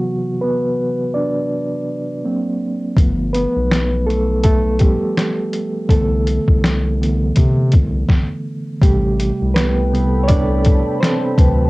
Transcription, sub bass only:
X:1
M:4/4
L:1/16
Q:"Swing 16ths" 1/4=82
K:Am
V:1 name="Sub bass" clef=bass
z16 | G,,,3 B,,,8 z4 z | C,,3 C,,4- C,, C,2 C,,2 z4 | A,,,3 C,,8 z3 D,,2 |]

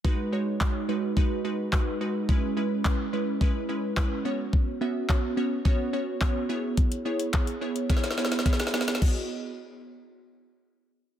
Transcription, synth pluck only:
X:1
M:4/4
L:1/8
Q:1/4=107
K:G#m
V:1 name="Synth pluck"
[G,DFB] [G,DFc] [DFc] [G,DFB] [G,DFB] [G,DFB] [G,DFB] [G,DFB] | [G,CEB] [G,CEB] [G,CEB] [G,CEB] [G,CEB] [G,CEB] [G,CEB] [B,CFc]- | [B,CFc] [B,CFe] [B,CFc] [B,CFc] [B,CFc] [B,CFc] [B,CFc] [B,EGc]- | [B,EGc] [B,EGc] [B,EGc] [B,EGc] [B,EGc] [B,EGc] [B,EGc] [B,EGc] |
[B,FGd] z6 z |]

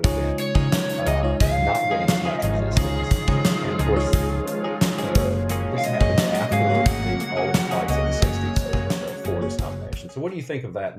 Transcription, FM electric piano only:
X:1
M:4/4
L:1/16
Q:1/4=88
K:C#mix
V:1 name="FM electric piano"
[G,DEc]2 z [G,DEc]3 z [G,DEc]6 z3 | [G,DEc]2 z [G,DEc]3 z [G,DEc]6 z [A,FGc]2- | [A,FGc]2 z [A,FGc]3 z [=A,^A,FGc]6 z3 | [A,FGc]2 z [A,FGc]3 z [A,FGc]6 z3 |]
V:2 name="FM electric piano" clef=bass
C,6 z8 z2 | C,6 z8 z2 | z16 | z16 |]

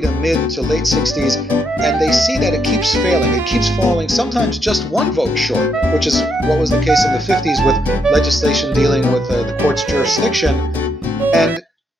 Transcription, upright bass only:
X:1
M:4/4
L:1/8
Q:"Swing" 1/4=207
K:G
V:1 name="Upright bass" clef=bass
D,,4 A,,,4 | G,,,4 D,,4 | G,,,4 D,,4 | ^G,,,4 D,,4 |
D,,4 A,,,4 | E,,2 D,,2 C,,2 B,,,2 | A,,,4 E,,,4 | D,,4 B,,,4 |
A,,,4 E,,4 | D,,4 A,,,4 |]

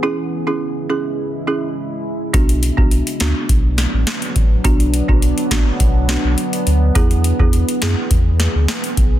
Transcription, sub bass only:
X:1
M:4/4
L:1/16
Q:1/4=104
K:Bdor
V:1 name="Sub bass" clef=bass
z16 | B,,,3 B,,,2 z D,, z B,,,3 A,,, z2 A,,,2 | B,,,3 B,,,2 z A,,, z B,,,3 B,,, z2 D,,2 | E,,3 E,,2 z F,, z E,,3 D,, z2 B,,,2 |]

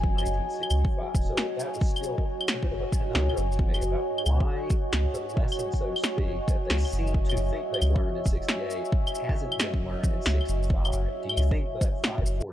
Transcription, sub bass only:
X:1
M:4/4
L:1/16
Q:"Swing 16ths" 1/4=135
K:F#dor
V:1 name="Sub bass" clef=bass
F,,,2 F,,, z3 C,, z3 D,,, z4 z | z8 F,,, z3 C,, z F,,,2 | F,,,2 F,,, z3 C,, z4 z C,, z3 | z8 F,,, z3 C,, z F,,,2 |
F,,,2 F,,, z3 C,, z3 E,,, z4 z | z8 F,,, z3 C,, z F,,,2 | F,,,2 F,,, z3 C,, z6 F,,,3 |]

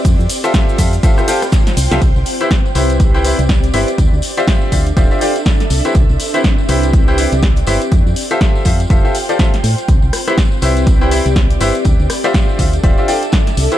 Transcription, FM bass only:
X:1
M:4/4
L:1/16
Q:"Swing 16ths" 1/4=122
K:C
V:1 name="FM bass" clef=bass
F,, F,, z4 F,,2 z6 C,, C,, | z C,, z4 C,,4- C,, C,,3 G,,, z | D,, D,, z4 D,,2 D,,, z4 z C,, z | C,, C,, z4 C,,4- C,, C,,3 G,,, z |
F,, F,, z4 F,,2 F,,, z4 z A,, z | C,, C,, z4 C,,4- C,, C,,3 G,,, z | D,, D,, z4 D,,2 D,,, z4 z C,, z |]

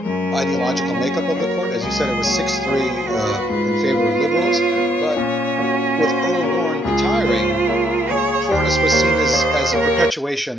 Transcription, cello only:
X:1
M:4/4
L:1/8
Q:1/4=72
K:Gblyd
V:1 name="Cello"
D3 B A3 G | F4 D4 | [K:Bbdor] F3 d c3 B |]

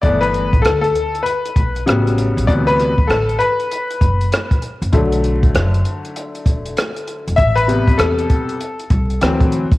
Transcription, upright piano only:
X:1
M:4/4
L:1/16
Q:"Swing 16ths" 1/4=98
K:G
V:1 name="Upright piano"
d B3 A A3 B4 z4 | d B3 A2 B8 z2 | z16 | e B3 A8- A2 z2 |]
V:2 name="Upright piano" clef=bass
[E,A,B,]2 z8 z2 [^C,F,G,B,]4 | [C,E,F,B,]2 z12 z2 | [D,F,A,]16 | z2 [C,G,B,]6 z4 [E,F,C]2 z2 |]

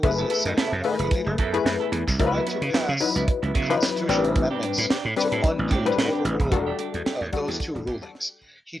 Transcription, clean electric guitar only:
X:1
M:4/4
L:1/16
Q:"Swing 16ths" 1/4=111
K:Alyd
V:1 name="Clean electric guitar"
z [B,EA] [B,EA] z [B,EA] z2 [B,EB] z2 [B,EA] z2 [B,EA] z2 | z [F,B,E] [F,B,E] z [F,B,E] z2 [F,B,E] z [F,B,E] [F,B,E] z2 [F,B,E] [=C=D=G] z | z [=C=D=G] [CDG] z [CDG] z2 [CDA] z2 [CDG] z2 [CDG] z2 | z [A,=D=G] [A,DG] z [A,DG] z2 [A,DG] z2 [A,DG] z2 [A,DG] [A,DG] z |]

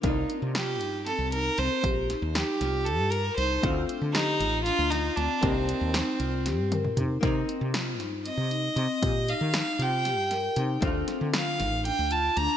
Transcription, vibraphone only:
X:1
M:7/8
L:1/8
Q:1/4=117
K:Cdor
V:1 name="Vibraphone"
E C F E C E C | G E E F G B E | F D G F D F C | G E E F G B E |
E C F E C E C | G E E F G B E | D C F E D F D |]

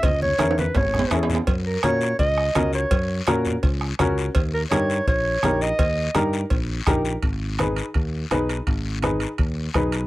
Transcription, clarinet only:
X:1
M:4/4
L:1/8
Q:1/4=167
K:G#m
V:1 name="Clarinet"
d c2 B c3 z | z A c2 d3 c- | c2 z6 | z A c2 c3 d- |
d2 z6 | z8 | z8 |]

